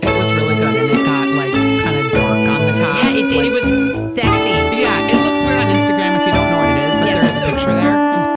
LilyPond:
<<
  \new Staff \with { instrumentName = "Lead electric guitar" } { \time 7/8 \key a \mixolydian \tempo 4 = 100 a'4. g'4 a'4 | b'2. r8 | a'4 g'8 g'4 d''4 | d''2 r4. | }
  \new Staff \with { instrumentName = "Grand piano" } { \time 7/8 \key a \mixolydian <a e' b' cis''>2.~ <a e' b' cis''>8 | <a e' b' cis''>2.~ <a e' b' cis''>8 | <a e' g' d''>2.~ <a e' g' d''>8 | <a e' g' e''>2.~ <a e' g' e''>8 | }
  \new Staff \with { instrumentName = "Tine electric piano" } { \time 7/8 \key a \mixolydian e'4 e'8 cis'4 cis'8 e'8 | e'4 e'8 cis'4 cis'8 e'8 | e'4 e'8 d'4 d'8 e'8 | e'4 e'8 d4 d'8 e'8 | }
  \new Staff \with { instrumentName = "Trombone" } { \time 7/8 \key a \mixolydian r2. r8 | r2. r8 | d'2.~ d'8~ | d'2 cis'8 d'4 | }
  \new Staff \with { instrumentName = "Analog synth bass" } { \clef bass \time 7/8 \key a \mixolydian a,,16 a,8 a,8 r4 r16 a,,8 a,,16 r16 | a,,16 a,8 a,8 r4 r16 a,,8 a,,16 r16 | a,,16 r16 e,16 r16 a,,8 g,,16 r16 g,,16 a,,8 r8. | a,,16 r16 e,16 r16 a,,8 g,,16 r16 g,,16 a,,8 r8. | }
  \new DrumStaff \with { instrumentName = "Drums" } \drummode { \time 7/8 <hh bd>8 hh8 hh8 <hh sn>8 hh8 hh8 hh8 | <hh bd>8 hh8 <hh sn>8 <hh sn>8 <hh bd>8 <hh bd>8 hh8 | <hh bd>8 <hh sn>8 hh8 <hh sn>8 <hh bd>8 hh8 hh8 | <hh bd>8 hh8 hh8 <hh sn>8 <hh bd>8 <hh sn>8 <hh sn>8 | }
>>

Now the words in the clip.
It was really good. And it got like kind of dark on the top. yeah, it did. Like- it was sexy. Yeah, it looks weird on Instagram if you don't know what it is, but Yeah. there is a picture there.